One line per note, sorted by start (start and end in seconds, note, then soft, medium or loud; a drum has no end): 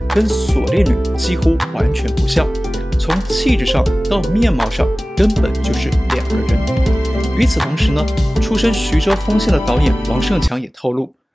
0.00 0.46 C2 loud
0.00 0.29 C3 medium
0.00 0.30 G3 medium
0.00 0.30 E4 medium
0.00 0.31 G4 medium
0.00 0.27 B4 medium
0.11 clap loud
0.11 closed hi-hat medium
0.16 closed hi-hat medium
0.21 closed hi-hat soft
0.25 closed hi-hat soft
0.29 0.66 C3 medium
0.29 0.66 G3 medium
0.29 0.67 E4 medium
0.29 0.67 G4 medium
0.29 0.46 A4 medium
0.29 closed hi-hat medium
0.48 0.69 C2 loud
0.48 0.64 G4 loud
0.48 kick loud
0.48 closed hi-hat medium
0.67 0.76 C3 loud
0.67 0.83 C5 medium
0.67 closed hi-hat medium
0.77 0.85 C2 loud
0.77 kick loud
0.85 1.40 C2 loud
0.85 1.04 C3 loud
0.85 1.04 G3 medium
0.85 1.04 E4 loud
0.85 1.13 A4 loud
0.85 1.05 A4 loud
0.85 kick loud
0.85 closed hi-hat medium
1.05 closed hi-hat medium
1.13 1.62 C3 medium
1.13 1.62 G3 medium
1.13 1.63 E4 medium
1.13 1.22 G4 medium
1.13 1.63 G4 medium
1.24 1.77 B4 medium
1.24 closed hi-hat medium
1.42 1.63 C2 loud
1.42 kick loud
1.42 closed hi-hat medium
1.61 1.79 E3 loud
1.61 clap loud
1.61 closed hi-hat medium
1.80 2.16 C2 loud
1.80 1.96 A4 medium
1.80 kick loud
1.99 2.34 G4 medium
1.99 closed hi-hat soft
2.08 closed hi-hat medium
2.17 2.35 C3 loud
2.17 kick loud
2.17 open hi-hat medium
2.36 2.90 F1 loud
2.36 2.54 C3 loud
2.36 2.54 A3 medium
2.36 2.55 F4 medium
2.36 2.55 G4 loud
2.36 2.63 A4 loud
2.36 kick loud
2.36 closed hi-hat medium
2.55 closed hi-hat medium
2.63 3.06 C3 medium
2.63 3.07 A3 medium
2.63 3.07 F4 medium
2.63 2.72 G4 medium
2.63 3.07 G4 medium
2.63 closed hi-hat medium
2.74 3.27 B4 medium
2.74 closed hi-hat medium
2.92 3.31 F1 loud
2.92 kick loud
2.92 closed hi-hat medium
3.11 clap loud
3.11 closed hi-hat medium
3.16 closed hi-hat medium
3.21 closed hi-hat soft
3.25 closed hi-hat soft
3.29 3.48 E1 loud
3.29 3.66 C3 medium
3.29 3.66 A3 medium
3.29 3.67 F4 medium
3.29 3.46 A4 medium
3.29 3.67 A4 medium
3.29 closed hi-hat medium
3.49 3.76 F1 loud
3.49 3.64 G4 medium
3.49 kick loud
3.49 closed hi-hat medium
3.67 3.83 C5 medium
3.67 closed hi-hat medium
3.77 3.85 F1 loud
3.77 kick loud
3.85 4.40 F1 loud
3.85 4.04 C3 loud
3.85 4.04 A3 medium
3.85 4.05 F4 loud
3.85 4.13 A4 loud
3.85 4.05 A4 loud
3.85 kick loud
3.85 closed hi-hat medium
4.05 closed hi-hat medium
4.13 4.62 C3 medium
4.13 4.62 A3 medium
4.13 4.63 F4 medium
4.13 4.22 G4 medium
4.13 4.63 G4 loud
4.24 4.77 B4 medium
4.24 closed hi-hat medium
4.42 4.78 F1 loud
4.42 kick loud
4.42 closed hi-hat medium
4.61 clap loud
4.61 closed hi-hat soft
4.66 closed hi-hat medium
4.71 closed hi-hat medium
4.75 closed hi-hat medium
4.80 4.98 F1 loud
4.80 4.96 A4 medium
4.80 kick loud
4.98 5.34 G4 medium
4.98 closed hi-hat medium
5.17 5.35 F1 loud
5.17 kick loud
5.17 closed hi-hat medium
5.17 open hi-hat medium
5.24 closed hi-hat medium
5.30 closed hi-hat medium
5.36 5.90 C2 loud
5.36 5.54 C3 loud
5.36 5.54 G3 medium
5.36 5.63 A3 medium
5.36 5.55 E4 medium
5.36 8.33 G4 medium
5.36 5.55 G4 loud
5.36 8.33 E5 medium
5.36 8.33 C6 medium
5.36 kick loud
5.36 closed hi-hat medium
5.55 closed hi-hat medium
5.63 6.06 C3 medium
5.63 6.06 G3 medium
5.63 5.72 G3 medium
5.63 6.07 E4 medium
5.63 6.07 A4 medium
5.63 closed hi-hat medium
5.74 6.27 B3 medium
5.74 closed hi-hat medium
5.92 6.46 C2 loud
5.92 kick loud
5.92 closed hi-hat medium
6.11 clap loud
6.11 closed hi-hat medium
6.16 closed hi-hat medium
6.20 closed hi-hat soft
6.25 closed hi-hat soft
6.30 6.66 C3 medium
6.30 6.66 G3 medium
6.30 6.46 A3 medium
6.30 6.67 E4 medium
6.30 6.67 G4 medium
6.30 closed hi-hat medium
6.48 6.69 C2 loud
6.48 6.64 G3 medium
6.48 kick loud
6.48 closed hi-hat medium
6.67 6.76 C3 loud
6.67 6.83 C4 medium
6.67 closed hi-hat medium
6.77 6.86 C2 loud
6.77 kick loud
6.85 7.40 C2 loud
6.85 7.04 C3 loud
6.85 7.04 G3 medium
6.85 7.12 A3 loud
6.85 7.04 E4 medium
6.85 7.04 A4 loud
6.85 kick loud
6.85 closed hi-hat medium
7.05 closed hi-hat medium
7.13 7.62 C3 medium
7.13 7.63 G3 medium
7.13 7.22 G3 medium
7.13 7.63 E4 medium
7.13 7.63 G4 medium
7.23 7.76 B3 medium
7.23 closed hi-hat medium
7.42 7.63 C2 loud
7.42 kick loud
7.42 closed hi-hat medium
7.61 7.79 E3 loud
7.61 clap loud
7.61 closed hi-hat medium
7.80 8.16 C2 loud
7.80 7.96 A3 medium
7.80 kick loud
7.99 8.34 G3 medium
7.99 closed hi-hat soft
8.08 closed hi-hat medium
8.17 8.35 C3 loud
8.17 kick loud
8.17 open hi-hat medium
8.35 8.90 G1 loud
8.35 8.54 B2 loud
8.35 8.54 A3 medium
8.35 8.62 A3 loud
8.35 8.54 D4 medium
8.35 8.54 G4 loud
8.35 10.48 A4 medium
8.35 10.48 G5 medium
8.35 10.48 B5 medium
8.35 kick loud
8.35 closed hi-hat medium
8.55 closed hi-hat medium
8.63 9.06 B2 medium
8.63 8.72 G3 medium
8.63 9.07 A3 medium
8.63 9.07 D4 medium
8.63 9.07 G4 medium
8.63 closed hi-hat medium
8.74 9.27 B3 medium
8.74 closed hi-hat medium
8.92 9.31 G1 loud
8.92 kick loud
8.92 closed hi-hat medium
9.11 clap loud
9.11 closed hi-hat medium
9.16 closed hi-hat medium
9.21 closed hi-hat soft
9.25 closed hi-hat soft
9.29 9.48 F1 loud
9.29 9.66 B2 medium
9.29 9.66 A3 medium
9.29 9.46 A3 medium
9.29 9.67 D4 medium
9.29 9.67 E4 medium
9.29 closed hi-hat medium
9.48 9.76 G1 loud
9.48 9.64 G3 medium
9.48 kick loud
9.48 closed hi-hat medium
9.67 9.83 B3 medium
9.67 closed hi-hat medium
9.77 9.86 G1 loud
9.77 kick loud
9.85 10.40 G1 loud
9.85 10.04 B2 loud
9.85 10.04 A3 medium
9.85 10.13 A3 loud
9.85 10.04 D4 medium
9.85 10.05 G4 loud
9.85 kick loud
9.85 closed hi-hat medium
10.05 closed hi-hat medium
10.13 10.48 B2 medium
10.13 10.22 G3 medium
10.13 10.48 A3 medium
10.13 10.48 D4 medium
10.13 10.48 G4 medium
10.23 10.48 B3 medium
10.23 closed hi-hat medium
10.42 10.48 G1 loud
10.42 kick loud
10.42 closed hi-hat medium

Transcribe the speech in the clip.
跟锁链女几乎完全不像，从气质上到面貌上根本就是两个人。与此同时呢，出身徐州丰县的导演王胜强也透露，